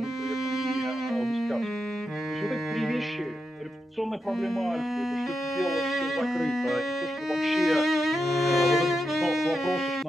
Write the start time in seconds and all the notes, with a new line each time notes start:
0.04 C4
1.08 A#3
1.62 G#3
2.13 D#3
4.23 A#3
4.74 B3
5.26 C#4
6.21 B3
6.68 C#4
7.17 D#4
8.13 C#3 F4
9.07 D#4
9.56 C#4